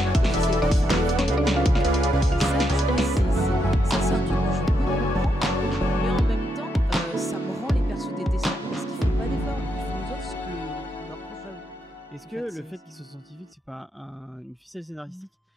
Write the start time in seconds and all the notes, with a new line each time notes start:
Already playing: F#1 F#3 E4 F#4 A4 B4 C#5 D5 F#5 G#5 B5
0.06 F#4
0.15 E1 E3 E4 E5 F#5, kick, closed hi-hat
0.24 A4, snare
0.34 E1 E3 E4 A4 D5 E5, closed hi-hat
0.43 D5, closed hi-hat
0.53 F#5, closed hi-hat
0.62 E1 E3 D4 E4 A4 D5 F#5
0.71 D5, kick, open hi-hat
0.81 E4
0.90 E1 E3 B3 E4 A4 B4 D5 F#5, snare, closed hi-hat
1.00 A4
1.09 D5, closed hi-hat
1.19 C#4 C#5 D5, snare, closed hi-hat
1.28 C#2 C#4 G#4 B4 D5 F5 F#5, closed hi-hat
1.38 D4 D5
1.47 D5, snare, closed hi-hat
1.56 F4 F5
1.66 C#2 B4, kick, closed hi-hat
1.75 F4 B4 F5, snare
1.84 C#2 C#4 F4 G#4 B4 D5 F5, closed hi-hat
1.94 D5, closed hi-hat
2.03 G#5, closed hi-hat
2.13 C#2 C#4 G#4 B4 D5 F5
2.22 D5, kick, open hi-hat
2.32 F4 F5
2.41 C#2 C#4 G#4 B4 D5 F5, snare, closed hi-hat
2.51 B4
2.60 F4, snare, closed hi-hat
2.70 C#2 C#4 G#4 B4 D5 B5, snare, closed hi-hat
2.79 G#4, closed hi-hat
2.88 B3 B4 C#5
2.98 C#2 C#4 F4 G#4 B4 D5 B5, snare, closed hi-hat
3.07 F5
3.15 F#1 E3 F#3 A3 C#4 E4 F#4 A4 C#5 E5 F#5 G#5, kick, impact
3.19 F#4
3.35 F#1 F#3 F#4 A4 E5 F#5
3.64 F#1 F#3 F#4 A4 E5 G#5
3.73 kick
3.92 F#1 F#3 F#4 A4 E5 G#5, snare, clap
4.10 E3 F#3 A3 C#4 F#4
4.30 F#1 F#3 F#4 C#5 D5 G#5
4.49 F#4 A4 B4
4.66 F#1 D3 F#3 A3 B3 F#4 C#5 D5 A5, kick
4.70 F#4
4.86 F#1 F#3 F#4 C#5 D5 G#5
5.15 F#1 F#3 F#4 C#5 D5 A5
5.24 kick
5.43 F#1 F#3 F#4 C#5 D5 A5, snare, clap
5.60 D3 F#3 A3 B3 F#4
5.71 snare
5.81 F#1 F#3 F#4 C#5 D5 G#5
6.17 D3 F#3 A3 B3 E4 E5, kick
6.75 kick
6.94 snare, clap
7.12 D3 F#3 A3 B3 E4
7.51 F4 C#5 B5
7.68 D3 G#3 B3 C#4, kick
7.72 F4
8.26 kick
8.45 snare, clap
8.62 D3 G#3 B3 C#4 F4
8.73 snare
8.99 E3 F#3 A3 E4 A4 F#5, kick, impact
9.03 C#4 F#4